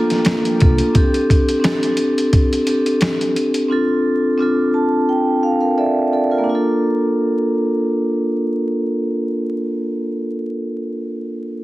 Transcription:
0.00 0.91 F3 medium
0.00 0.58 A#3 medium
0.00 0.91 A#3 medium
0.00 0.60 D4 medium
0.00 0.61 F4 medium
0.00 0.91 G4 medium
0.00 0.62 A4 loud
0.10 snare soft
0.10 closed hi-hat medium
0.25 snare loud
0.25 snare medium
0.25 closed hi-hat medium
0.45 closed hi-hat soft
0.58 0.79 C2 medium
0.58 0.92 A#3 medium
0.58 0.93 D4 medium
0.58 0.93 F4 medium
0.58 kick loud
0.58 closed hi-hat medium
0.62 0.94 A4 medium
0.78 closed hi-hat medium
0.94 1.59 C4 medium
0.94 1.60 D4 medium
0.94 1.61 G4 medium
0.94 kick loud
0.94 closed hi-hat medium
0.98 1.62 A4 medium
1.14 closed hi-hat medium
1.30 kick medium
1.30 closed hi-hat medium
1.49 closed hi-hat medium
1.60 2.60 C4 medium
1.60 2.60 D4 medium
1.60 2.61 G4 medium
1.64 2.62 A4 loud
1.64 snare loud
1.64 snare medium
1.64 closed hi-hat loud
1.83 closed hi-hat medium
1.97 closed hi-hat medium
2.18 closed hi-hat medium
2.33 kick loud
2.33 closed hi-hat loud
2.53 closed hi-hat medium
2.65 3.64 C4 medium
2.65 3.65 D4 medium
2.65 3.65 G4 medium
2.65 closed hi-hat medium
2.69 3.66 A4 loud
2.86 closed hi-hat medium
3.01 snare loud
3.01 snare medium
3.01 closed hi-hat medium
3.21 closed hi-hat soft
3.36 closed hi-hat medium
3.54 closed hi-hat medium
3.68 4.35 C4 medium
3.68 4.35 D4 medium
3.68 4.36 F4 medium
3.72 4.37 A4 loud
4.38 5.36 C4 loud
4.38 5.37 D4 medium
4.38 5.38 F4 medium
4.42 5.39 A4 loud
4.74 5.06 A5 medium
5.09 5.41 G5 medium
5.43 5.59 F5 medium
5.61 5.76 A#4 medium
5.61 5.76 F5 medium
5.78 6.11 A4 medium
5.78 6.11 D5 medium
5.78 6.10 E5 medium
6.13 6.32 A4 medium
6.13 6.31 D5 medium
6.31 6.48 F4 medium
6.31 6.64 A#4 medium
6.38 10.64 A#3 medium
6.44 10.67 D4 medium
6.49 10.70 F4 medium
6.55 10.73 A4 loud

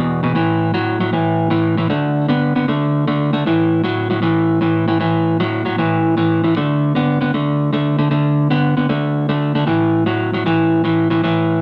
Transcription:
0.00 0.20 E2 medium
0.00 0.21 B2 medium
0.23 0.35 E2 medium
0.23 0.35 B2 loud
0.35 0.72 A2 medium
0.35 0.72 E3 medium
0.74 0.98 A2 medium
0.74 0.98 F#3 loud
1.00 1.12 A2 medium
1.00 1.12 F#3 medium
1.13 1.49 A2 medium
1.13 1.50 E3 medium
1.50 1.75 A2 medium
1.50 1.75 E3 medium
1.77 1.89 A2 medium
1.77 1.90 E3 medium
1.90 2.27 D3 medium
1.90 2.27 A3 medium
2.28 2.53 D3 medium
2.28 2.53 B3 loud
2.55 2.67 D3 medium
2.55 2.67 B3 medium
2.68 3.05 D3 medium
2.68 3.05 A3 medium
3.07 3.31 D3 medium
3.07 3.31 A3 medium
3.33 3.45 D3 medium
3.33 3.45 A3 medium
3.46 3.83 A2 medium
3.46 3.83 E3 loud
3.84 4.08 A2 medium
3.84 4.08 F#3 medium
4.10 4.21 A2 medium
4.10 4.22 F#3 medium
4.22 4.59 A2 medium
4.22 4.59 E3 medium
4.61 4.85 A2 medium
4.61 4.86 E3 medium
4.88 4.99 A2 medium
4.88 4.99 E3 medium
5.00 5.37 A2 medium
5.00 5.37 E3 loud
5.40 5.63 A2 medium
5.40 5.64 F#3 medium
5.65 5.77 A2 medium
5.65 5.77 F#3 medium
5.78 6.15 A2 medium
5.78 6.15 E3 medium
6.17 6.41 A2 medium
6.17 6.41 E3 medium
6.44 6.55 A2 medium
6.44 6.56 E3 medium
6.57 6.93 D3 medium
6.57 6.93 A3 medium
6.95 7.19 D3 medium
6.95 7.19 B3 medium
7.21 7.33 D3 medium
7.21 7.33 B3 medium
7.34 7.70 D3 medium
7.34 7.71 A3 medium
7.73 7.96 D3 medium
7.73 7.97 A3 medium
7.99 8.10 D3 medium
7.99 8.10 A3 medium
8.11 8.48 D3 medium
8.11 8.48 A3 medium
8.50 8.74 D3 medium
8.50 8.74 B3 medium
8.77 8.88 D3 medium
8.77 8.89 B3 medium
8.89 9.26 D3 medium
8.89 9.26 A3 medium
9.29 9.52 D3 medium
9.29 9.52 A3 loud
9.55 9.66 D3 medium
9.55 9.66 A3 medium
9.67 10.03 A2 medium
9.67 10.04 E3 medium
10.06 10.30 A2 medium
10.06 10.30 F#3 medium
10.33 10.44 A2 medium
10.33 10.45 F#3 medium
10.46 10.82 A2 medium
10.46 10.82 E3 loud
10.84 11.07 A2 medium
10.84 11.08 E3 medium
11.10 11.22 A2 medium
11.10 11.22 E3 medium
11.24 11.59 A2 medium
11.24 11.60 E3 medium

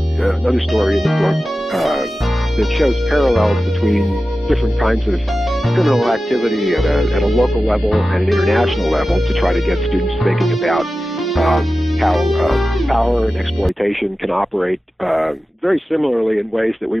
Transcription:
0.00 1.02 D#2 medium
0.00 2.17 A#3 medium
0.00 2.17 C#4 medium
0.00 2.17 F4 medium
0.00 2.18 G4 medium
0.69 1.43 D#5 medium
1.05 1.41 D#3 loud
1.05 1.30 D#3 medium
1.05 1.30 A#3 medium
1.05 1.30 C#4 medium
1.05 1.29 G4 medium
1.46 1.82 C#5 medium
1.85 2.21 D#5 medium
2.20 3.31 A#1 loud
2.20 2.44 A#2 medium
2.20 2.44 F3 medium
2.20 6.74 G#3 medium
2.20 2.44 G#3 medium
2.20 6.75 C4 medium
2.20 6.74 D4 medium
2.20 2.45 D4 medium
2.20 6.74 F4 medium
2.20 2.59 A#4 medium
2.62 4.85 A#4 loud
3.36 4.13 F2 loud
3.36 3.59 A#2 soft
3.36 3.59 F3 medium
3.36 3.58 G#3 medium
3.36 3.58 D4 medium
4.12 4.47 A#1 medium
4.50 5.60 A#1 loud
5.29 5.46 F5 medium
5.47 5.65 C#5 medium
5.63 5.99 A#2 loud
5.63 5.87 A#2 medium
5.63 5.87 F3 medium
5.63 5.87 G#3 medium
5.63 5.87 D4 medium
5.63 5.84 A#4 medium
5.84 6.02 G#4 medium
6.04 7.51 G#4 medium
6.78 7.89 A#1 loud
6.78 11.32 F3 medium
6.78 11.32 G#3 medium
6.78 11.32 C4 medium
6.78 11.32 D4 medium
7.92 8.71 F2 medium
7.92 8.16 A#2 medium
7.92 8.16 F3 medium
7.92 8.15 G#3 medium
7.92 8.15 D4 medium
8.32 8.68 G4 medium
8.69 9.04 A#1 medium
8.69 9.79 A#4 medium
9.08 10.18 A#1 medium
9.79 10.37 G#4 medium
10.20 10.57 A#2 loud
10.20 10.45 A#2 medium
10.20 10.44 F3 medium
10.20 10.44 G#3 medium
10.20 10.44 D4 medium
10.40 10.78 F4 medium
10.79 11.16 D4 medium
11.19 11.55 F4 medium
11.35 12.46 D#2 loud
11.35 11.59 D#3 medium
11.35 13.69 G3 medium
11.35 13.69 A#3 medium
11.35 11.59 A#3 medium
11.35 13.69 C#4 medium
11.35 11.59 C#4 medium
11.35 13.69 F4 medium
11.35 11.60 G4 medium
11.57 12.11 D#4 medium
12.14 12.87 G4 medium
12.49 13.28 A#1 medium
12.49 12.73 D#3 medium
12.49 12.73 A#3 medium
12.49 12.73 C#4 medium
12.49 12.73 G4 medium
13.27 13.62 D#2 medium
13.65 13.69 D#2 medium

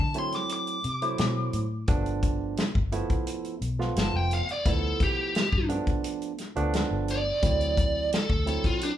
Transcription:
0.00 0.25 D3 medium
0.00 0.16 A5 medium
0.14 0.78 F#3 medium
0.14 0.78 A3 medium
0.14 0.78 C4 medium
0.14 0.78 E4 medium
0.14 closed hi-hat medium
0.19 0.34 C6 medium
0.32 0.51 D6 medium
0.32 snare soft
0.32 closed hi-hat soft
0.49 1.86 D6 loud
0.49 closed hi-hat medium
0.67 closed hi-hat soft
0.84 1.16 C3 medium
0.84 closed hi-hat medium
1.02 1.64 F#3 medium
1.02 1.65 A3 medium
1.02 1.65 E4 medium
1.02 1.65 C5 medium
1.02 closed hi-hat soft
1.18 1.50 B2 medium
1.18 snare loud
1.18 closed hi-hat medium
1.53 1.85 A2 medium
1.53 closed hi-hat medium
1.88 2.56 G1 medium
1.88 2.63 F3 medium
1.88 2.63 A3 medium
1.88 2.63 B3 medium
1.88 2.64 D4 medium
1.88 kick loud
1.88 closed hi-hat medium
2.06 closed hi-hat soft
2.23 kick medium
2.23 closed hi-hat medium
2.57 snare loud
2.57 closed hi-hat medium
2.75 3.02 G1 medium
2.75 kick medium
2.92 3.55 F3 medium
2.92 3.55 A3 medium
2.92 3.55 B3 medium
2.92 3.55 E4 medium
2.92 closed hi-hat medium
3.10 kick medium
3.10 closed hi-hat soft
3.27 closed hi-hat medium
3.45 closed hi-hat soft
3.61 3.88 B1 medium
3.61 closed hi-hat medium
3.79 4.41 F3 medium
3.79 4.42 A3 medium
3.79 4.42 B3 medium
3.79 4.42 F4 medium
3.79 snare soft
3.96 4.10 G1 medium
3.96 4.15 A5 medium
3.96 snare loud
3.96 closed hi-hat medium
4.14 4.41 F1 medium
4.14 4.32 G5 medium
4.31 4.49 F5 medium
4.31 closed hi-hat medium
4.49 4.66 D5 medium
4.49 closed hi-hat soft
4.65 4.92 D2 medium
4.65 5.40 F3 medium
4.65 5.41 A3 medium
4.65 5.41 B3 medium
4.65 5.41 E4 medium
4.65 5.01 A4 medium
4.65 kick loud
4.65 closed hi-hat medium
5.00 5.69 G4 medium
5.00 kick medium
5.00 closed hi-hat medium
5.35 snare loud
5.35 closed hi-hat medium
5.53 5.79 G2 medium
5.53 kick medium
5.69 6.32 F3 medium
5.69 6.32 A3 medium
5.69 6.32 B3 medium
5.69 6.32 D4 medium
5.69 closed hi-hat medium
5.87 kick medium
5.87 closed hi-hat soft
6.04 closed hi-hat medium
6.22 closed hi-hat soft
6.38 snare soft
6.38 closed hi-hat medium
6.56 6.83 D2 medium
6.56 7.18 F3 medium
6.56 7.18 A3 medium
6.56 7.19 B3 medium
6.56 7.19 D4 loud
6.56 closed hi-hat soft
6.74 snare loud
6.74 closed hi-hat medium
6.91 7.31 G1 medium
7.08 8.10 D5 medium
7.08 closed hi-hat medium
7.42 8.10 D2 medium
7.42 8.17 F#3 medium
7.42 8.18 A3 medium
7.42 8.18 C4 medium
7.42 8.18 E4 medium
7.42 kick loud
7.42 closed hi-hat medium
7.61 closed hi-hat soft
7.77 kick medium
7.77 closed hi-hat medium
8.13 8.47 A4 medium
8.13 snare loud
8.13 closed hi-hat medium
8.30 8.56 D2 loud
8.30 kick medium
8.46 8.97 F#3 medium
8.46 8.97 A3 medium
8.46 8.97 C4 medium
8.46 8.97 E4 medium
8.46 8.65 A4 medium
8.46 closed hi-hat medium
8.64 8.81 F4 medium
8.64 kick medium
8.64 closed hi-hat soft
8.81 8.97 D4 loud
8.81 closed hi-hat medium

